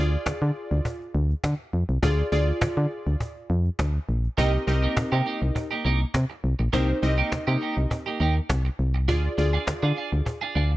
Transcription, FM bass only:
0, 0, Header, 1, 2, 480
1, 0, Start_track
1, 0, Tempo, 588235
1, 1654, Time_signature, 4, 2, 24, 8
1, 8782, End_track
2, 0, Start_track
2, 0, Title_t, "FM bass"
2, 0, Program_c, 0, 39
2, 0, Note_on_c, 0, 38, 102
2, 137, Note_off_c, 0, 38, 0
2, 215, Note_on_c, 0, 50, 49
2, 266, Note_off_c, 0, 50, 0
2, 341, Note_on_c, 0, 50, 99
2, 418, Note_off_c, 0, 50, 0
2, 581, Note_on_c, 0, 38, 97
2, 658, Note_off_c, 0, 38, 0
2, 934, Note_on_c, 0, 38, 98
2, 1097, Note_off_c, 0, 38, 0
2, 1173, Note_on_c, 0, 50, 102
2, 1260, Note_off_c, 0, 50, 0
2, 1415, Note_on_c, 0, 41, 92
2, 1501, Note_off_c, 0, 41, 0
2, 1541, Note_on_c, 0, 36, 97
2, 1618, Note_off_c, 0, 36, 0
2, 1654, Note_on_c, 0, 38, 119
2, 1817, Note_off_c, 0, 38, 0
2, 1894, Note_on_c, 0, 38, 103
2, 2057, Note_off_c, 0, 38, 0
2, 2135, Note_on_c, 0, 50, 49
2, 2186, Note_off_c, 0, 50, 0
2, 2262, Note_on_c, 0, 50, 101
2, 2338, Note_off_c, 0, 50, 0
2, 2502, Note_on_c, 0, 38, 89
2, 2578, Note_off_c, 0, 38, 0
2, 2855, Note_on_c, 0, 41, 98
2, 3017, Note_off_c, 0, 41, 0
2, 3094, Note_on_c, 0, 38, 99
2, 3256, Note_off_c, 0, 38, 0
2, 3334, Note_on_c, 0, 34, 90
2, 3497, Note_off_c, 0, 34, 0
2, 3574, Note_on_c, 0, 36, 111
2, 3737, Note_off_c, 0, 36, 0
2, 3814, Note_on_c, 0, 36, 104
2, 3977, Note_off_c, 0, 36, 0
2, 4055, Note_on_c, 0, 48, 50
2, 4106, Note_off_c, 0, 48, 0
2, 4181, Note_on_c, 0, 48, 115
2, 4258, Note_off_c, 0, 48, 0
2, 4421, Note_on_c, 0, 36, 95
2, 4498, Note_off_c, 0, 36, 0
2, 4774, Note_on_c, 0, 36, 94
2, 4937, Note_off_c, 0, 36, 0
2, 5013, Note_on_c, 0, 48, 101
2, 5100, Note_off_c, 0, 48, 0
2, 5254, Note_on_c, 0, 36, 95
2, 5340, Note_off_c, 0, 36, 0
2, 5381, Note_on_c, 0, 34, 93
2, 5458, Note_off_c, 0, 34, 0
2, 5494, Note_on_c, 0, 36, 108
2, 5657, Note_off_c, 0, 36, 0
2, 5734, Note_on_c, 0, 36, 105
2, 5897, Note_off_c, 0, 36, 0
2, 5975, Note_on_c, 0, 48, 49
2, 6026, Note_off_c, 0, 48, 0
2, 6101, Note_on_c, 0, 48, 108
2, 6178, Note_off_c, 0, 48, 0
2, 6341, Note_on_c, 0, 36, 94
2, 6418, Note_off_c, 0, 36, 0
2, 6694, Note_on_c, 0, 39, 99
2, 6857, Note_off_c, 0, 39, 0
2, 6934, Note_on_c, 0, 36, 97
2, 7097, Note_off_c, 0, 36, 0
2, 7174, Note_on_c, 0, 36, 93
2, 7414, Note_on_c, 0, 38, 111
2, 7427, Note_off_c, 0, 36, 0
2, 7577, Note_off_c, 0, 38, 0
2, 7654, Note_on_c, 0, 38, 104
2, 7817, Note_off_c, 0, 38, 0
2, 7895, Note_on_c, 0, 50, 50
2, 7946, Note_off_c, 0, 50, 0
2, 8021, Note_on_c, 0, 50, 101
2, 8098, Note_off_c, 0, 50, 0
2, 8262, Note_on_c, 0, 38, 92
2, 8338, Note_off_c, 0, 38, 0
2, 8614, Note_on_c, 0, 38, 93
2, 8777, Note_off_c, 0, 38, 0
2, 8782, End_track
0, 0, End_of_file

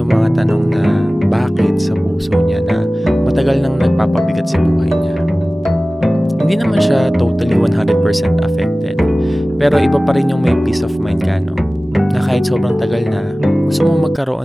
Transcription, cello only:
0, 0, Header, 1, 2, 480
1, 0, Start_track
1, 0, Key_signature, 1, "major"
1, 0, Tempo, 740741
1, 59, Time_signature, 4, 2, 24, 8
1, 9176, End_track
2, 0, Start_track
2, 0, Title_t, "Cello"
2, 0, Program_c, 0, 42
2, 66, Note_on_c, 0, 45, 103
2, 435, Note_off_c, 0, 45, 0
2, 466, Note_on_c, 0, 45, 83
2, 536, Note_off_c, 0, 45, 0
2, 547, Note_on_c, 0, 44, 106
2, 688, Note_off_c, 0, 44, 0
2, 707, Note_on_c, 0, 43, 43
2, 763, Note_off_c, 0, 43, 0
2, 789, Note_on_c, 0, 43, 96
2, 1003, Note_off_c, 0, 43, 0
2, 1028, Note_on_c, 0, 43, 100
2, 1242, Note_off_c, 0, 43, 0
2, 1267, Note_on_c, 0, 42, 79
2, 1482, Note_off_c, 0, 42, 0
2, 1506, Note_on_c, 0, 40, 97
2, 1721, Note_off_c, 0, 40, 0
2, 1746, Note_on_c, 0, 45, 104
2, 1961, Note_off_c, 0, 45, 0
2, 1987, Note_on_c, 0, 38, 101
2, 2437, Note_off_c, 0, 38, 0
2, 2466, Note_on_c, 0, 41, 91
2, 2681, Note_off_c, 0, 41, 0
2, 2944, Note_on_c, 0, 40, 106
2, 3314, Note_off_c, 0, 40, 0
2, 3345, Note_on_c, 0, 40, 90
2, 3416, Note_off_c, 0, 40, 0
2, 3424, Note_on_c, 0, 42, 91
2, 3661, Note_off_c, 0, 42, 0
2, 3665, Note_on_c, 0, 40, 88
2, 3880, Note_off_c, 0, 40, 0
2, 3905, Note_on_c, 0, 45, 101
2, 4274, Note_off_c, 0, 45, 0
2, 4304, Note_on_c, 0, 45, 89
2, 4375, Note_off_c, 0, 45, 0
2, 4385, Note_on_c, 0, 44, 83
2, 4526, Note_off_c, 0, 44, 0
2, 4546, Note_on_c, 0, 41, 45
2, 4603, Note_off_c, 0, 41, 0
2, 4627, Note_on_c, 0, 41, 87
2, 4842, Note_off_c, 0, 41, 0
2, 4867, Note_on_c, 0, 43, 106
2, 5082, Note_off_c, 0, 43, 0
2, 5109, Note_on_c, 0, 42, 91
2, 5323, Note_off_c, 0, 42, 0
2, 5345, Note_on_c, 0, 40, 98
2, 5561, Note_off_c, 0, 40, 0
2, 5586, Note_on_c, 0, 45, 88
2, 5820, Note_off_c, 0, 45, 0
2, 5824, Note_on_c, 0, 38, 105
2, 6276, Note_off_c, 0, 38, 0
2, 6305, Note_on_c, 0, 41, 90
2, 6521, Note_off_c, 0, 41, 0
2, 6785, Note_on_c, 0, 40, 105
2, 7154, Note_off_c, 0, 40, 0
2, 7182, Note_on_c, 0, 40, 82
2, 7254, Note_off_c, 0, 40, 0
2, 7262, Note_on_c, 0, 42, 85
2, 7499, Note_off_c, 0, 42, 0
2, 7502, Note_on_c, 0, 38, 96
2, 7719, Note_off_c, 0, 38, 0
2, 7741, Note_on_c, 0, 43, 117
2, 8112, Note_off_c, 0, 43, 0
2, 8141, Note_on_c, 0, 43, 83
2, 8214, Note_off_c, 0, 43, 0
2, 8381, Note_on_c, 0, 45, 47
2, 8440, Note_off_c, 0, 45, 0
2, 8463, Note_on_c, 0, 45, 87
2, 8680, Note_off_c, 0, 45, 0
2, 8703, Note_on_c, 0, 43, 103
2, 8919, Note_off_c, 0, 43, 0
2, 8943, Note_on_c, 0, 43, 87
2, 9160, Note_off_c, 0, 43, 0
2, 9176, End_track
0, 0, End_of_file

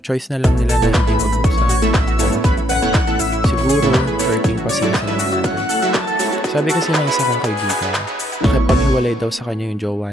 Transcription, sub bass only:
0, 0, Header, 1, 2, 480
1, 0, Start_track
1, 0, Key_signature, 3, "major"
1, 0, Tempo, 500000
1, 425, Time_signature, 4, 2, 24, 8
1, 9613, End_track
2, 0, Start_track
2, 0, Title_t, "Sub bass"
2, 0, Program_c, 0, 38
2, 424, Note_on_c, 0, 33, 96
2, 754, Note_off_c, 0, 33, 0
2, 790, Note_on_c, 0, 28, 100
2, 884, Note_off_c, 0, 28, 0
2, 1143, Note_on_c, 0, 33, 83
2, 1474, Note_off_c, 0, 33, 0
2, 1511, Note_on_c, 0, 33, 95
2, 1832, Note_off_c, 0, 33, 0
2, 1864, Note_on_c, 0, 33, 97
2, 2194, Note_off_c, 0, 33, 0
2, 2343, Note_on_c, 0, 33, 97
2, 2674, Note_off_c, 0, 33, 0
2, 2710, Note_on_c, 0, 28, 102
2, 2804, Note_off_c, 0, 28, 0
2, 3064, Note_on_c, 0, 33, 83
2, 3394, Note_off_c, 0, 33, 0
2, 3431, Note_on_c, 0, 33, 94
2, 3751, Note_off_c, 0, 33, 0
2, 3784, Note_on_c, 0, 33, 97
2, 4114, Note_off_c, 0, 33, 0
2, 4264, Note_on_c, 0, 30, 95
2, 4594, Note_off_c, 0, 30, 0
2, 4631, Note_on_c, 0, 28, 107
2, 4724, Note_off_c, 0, 28, 0
2, 4985, Note_on_c, 0, 30, 83
2, 5314, Note_off_c, 0, 30, 0
2, 5351, Note_on_c, 0, 30, 97
2, 5672, Note_off_c, 0, 30, 0
2, 5704, Note_on_c, 0, 30, 98
2, 6034, Note_off_c, 0, 30, 0
2, 6185, Note_on_c, 0, 32, 99
2, 6514, Note_off_c, 0, 32, 0
2, 6550, Note_on_c, 0, 30, 102
2, 6644, Note_off_c, 0, 30, 0
2, 6905, Note_on_c, 0, 32, 85
2, 7234, Note_off_c, 0, 32, 0
2, 7270, Note_on_c, 0, 32, 94
2, 7591, Note_off_c, 0, 32, 0
2, 7623, Note_on_c, 0, 40, 82
2, 7954, Note_off_c, 0, 40, 0
2, 8104, Note_on_c, 0, 33, 99
2, 8243, Note_off_c, 0, 33, 0
2, 8344, Note_on_c, 0, 33, 99
2, 8568, Note_off_c, 0, 33, 0
2, 9613, End_track
0, 0, End_of_file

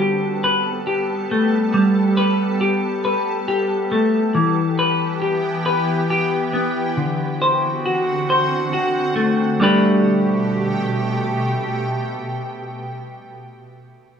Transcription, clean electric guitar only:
0, 0, Header, 1, 2, 480
1, 0, Start_track
1, 0, Key_signature, 1, "major"
1, 0, Tempo, 873362
1, 956, Time_signature, 6, 3, 24, 8
1, 7802, End_track
2, 0, Start_track
2, 0, Title_t, "Clean electric guitar"
2, 0, Program_c, 0, 27
2, 0, Note_on_c, 0, 55, 43
2, 0, Note_on_c, 0, 67, 34
2, 0, Note_on_c, 0, 71, 44
2, 240, Note_off_c, 0, 71, 0
2, 242, Note_on_c, 0, 71, 42
2, 476, Note_off_c, 0, 67, 0
2, 478, Note_on_c, 0, 67, 38
2, 722, Note_on_c, 0, 57, 41
2, 739, Note_off_c, 0, 55, 0
2, 956, Note_on_c, 0, 55, 44
2, 1192, Note_off_c, 0, 71, 0
2, 1194, Note_on_c, 0, 71, 43
2, 1431, Note_off_c, 0, 67, 0
2, 1434, Note_on_c, 0, 67, 40
2, 1668, Note_off_c, 0, 71, 0
2, 1675, Note_on_c, 0, 71, 39
2, 1907, Note_off_c, 0, 67, 0
2, 1914, Note_on_c, 0, 67, 38
2, 1917, Note_off_c, 0, 57, 0
2, 2152, Note_on_c, 0, 57, 39
2, 2154, Note_off_c, 0, 55, 0
2, 2389, Note_on_c, 0, 52, 43
2, 2393, Note_off_c, 0, 57, 0
2, 2393, Note_off_c, 0, 67, 0
2, 2394, Note_off_c, 0, 71, 0
2, 2632, Note_on_c, 0, 71, 38
2, 2867, Note_on_c, 0, 67, 36
2, 3104, Note_off_c, 0, 71, 0
2, 3110, Note_on_c, 0, 71, 38
2, 3348, Note_off_c, 0, 67, 0
2, 3355, Note_on_c, 0, 67, 35
2, 3591, Note_off_c, 0, 52, 0
2, 3591, Note_on_c, 0, 59, 39
2, 3831, Note_on_c, 0, 50, 38
2, 3832, Note_off_c, 0, 59, 0
2, 3832, Note_off_c, 0, 71, 0
2, 3834, Note_off_c, 0, 67, 0
2, 4076, Note_on_c, 0, 72, 36
2, 4317, Note_on_c, 0, 66, 34
2, 4555, Note_off_c, 0, 72, 0
2, 4561, Note_on_c, 0, 72, 39
2, 4792, Note_off_c, 0, 66, 0
2, 4799, Note_on_c, 0, 66, 35
2, 5033, Note_off_c, 0, 50, 0
2, 5033, Note_on_c, 0, 57, 35
2, 5274, Note_off_c, 0, 57, 0
2, 5275, Note_on_c, 0, 55, 51
2, 5277, Note_off_c, 0, 66, 0
2, 5278, Note_off_c, 0, 72, 0
2, 5282, Note_on_c, 0, 57, 47
2, 5287, Note_on_c, 0, 62, 49
2, 5294, Note_on_c, 0, 67, 54
2, 5295, Note_on_c, 0, 71, 50
2, 7316, Note_off_c, 0, 55, 0
2, 7323, Note_off_c, 0, 57, 0
2, 7328, Note_off_c, 0, 62, 0
2, 7335, Note_off_c, 0, 67, 0
2, 7336, Note_off_c, 0, 71, 0
2, 7802, End_track
0, 0, End_of_file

